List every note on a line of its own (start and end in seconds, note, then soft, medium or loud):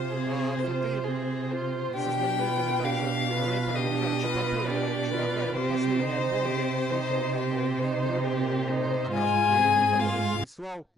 0.00 1.91 C3 soft
0.00 0.15 F4 soft
0.00 0.13 C5 soft
0.00 1.48 C5 medium
0.14 0.64 C4 soft
0.14 0.61 G#4 soft
0.59 1.09 F4 soft
0.59 1.05 C5 soft
1.04 1.53 C4 soft
1.04 1.52 G#4 soft
1.51 1.96 F4 soft
1.51 1.95 C5 soft
1.95 5.52 B2 soft
1.95 2.42 D4 soft
1.95 2.41 G4 soft
1.95 2.86 G5 medium
2.39 2.85 F4 soft
2.39 2.86 B4 soft
2.84 3.31 D4 soft
2.84 3.32 G4 soft
2.84 3.77 F5 medium
3.29 3.75 F4 soft
3.29 3.76 B4 soft
3.75 4.24 D4 soft
3.75 4.24 G4 soft
3.75 4.68 D#5 medium
4.23 4.69 F4 soft
4.23 4.70 B4 soft
4.67 5.15 D4 soft
4.67 5.13 G4 soft
4.67 5.55 D5 medium
5.11 5.56 F4 soft
5.11 5.55 B4 soft
5.55 9.09 C3 medium
5.55 6.02 C4 soft
5.55 6.01 G4 soft
5.55 8.64 C5 medium
6.00 6.48 D#4 soft
6.00 6.46 C5 soft
6.45 6.93 C4 soft
6.45 6.91 G4 soft
6.90 7.36 D#4 soft
6.90 7.34 C5 soft
7.35 7.83 C4 soft
7.35 7.81 G4 soft
7.79 8.28 D#4 soft
7.79 8.26 C5 soft
8.24 8.71 C4 soft
8.24 8.70 G4 soft
8.69 9.13 D#4 soft
8.69 9.11 C5 soft
9.11 10.44 G#2 medium
9.11 9.58 G#3 soft
9.11 9.56 F4 medium
9.11 10.01 G#5 medium
9.54 10.02 C4 soft
9.54 10.01 G#4 soft
9.99 10.44 G#3 soft
9.99 10.44 F4 soft
9.99 10.44 F5 medium